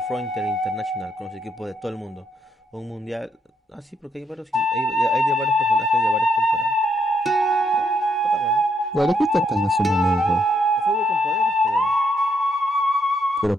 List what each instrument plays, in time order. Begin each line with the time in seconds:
Already playing: qanun F#4 A4, ocarina F#5
4.53 ocarina A5
6.84 ocarina G#5
7.26 qanun F#4
8.00 ocarina G#5
8.97 ocarina F#5
9.14 ocarina G#5
9.29 ocarina A5
9.42 ocarina G#5
9.56 ocarina A5
9.67 ocarina A5
9.77 ocarina G#5
9.85 qanun A4, ocarina A5
10.02 ocarina G#5
10.17 ocarina G#5
10.94 ocarina A5
11.68 ocarina C#6
12.17 ocarina C#6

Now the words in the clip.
Frontier International con los equipos de todo el mundo. Un mundial, ah sí, porque hay varios, hay, hay de varios personajes de varias temporadas. Eh, está bueno. Bueno, ¿de qué trata Inazuma Eleven, weón? Fútbol con poderes, pe huevo. Pero